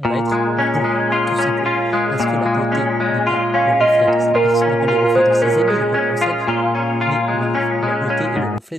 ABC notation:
X:1
M:4/4
L:1/8
Q:1/4=112
K:Bbdor
V:1 name="Soft synth lead"
z8 | z4 z f e2 | B3 c B A2 z | z8 |]
V:2 name="Clean electric guitar"
B,, A, D A, F D F A, | B,, A, D A, F D F B,, | [B,,F] D F A, D A, D F | [B,,F] D F A, D A, D A,, |]